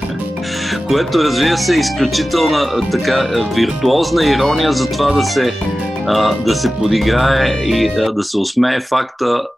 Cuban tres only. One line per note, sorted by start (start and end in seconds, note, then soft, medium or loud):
0.00 0.18 G4 medium
0.20 0.53 C5 medium
0.54 0.71 D#4 medium
0.72 0.89 C5 medium
0.89 1.23 D#4 medium
1.25 1.42 C5 medium
1.43 1.76 D#4 medium
1.77 2.11 D4 medium
2.13 2.46 C5 medium
2.47 2.64 D4 medium
2.64 2.98 G4 medium
3.00 3.33 C5 medium
3.34 3.51 D#4 medium
3.52 3.69 C5 medium
3.70 4.03 D#4 medium
4.04 4.21 C5 medium
4.22 4.56 D#4 medium
4.57 4.91 D4 medium
4.92 5.26 C5 medium
5.27 5.44 D4 medium
5.45 5.78 G4 medium
5.79 6.13 C5 medium
6.15 6.31 D#4 medium
6.32 6.49 C5 medium
6.48 6.83 D#4 medium
6.84 7.01 C5 medium
7.01 7.35 D#4 medium
7.71 8.05 C5 medium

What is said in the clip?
Което разбира се е изключителна така виртуозна ирония за това да се, да се подиграе и да се усмее факта,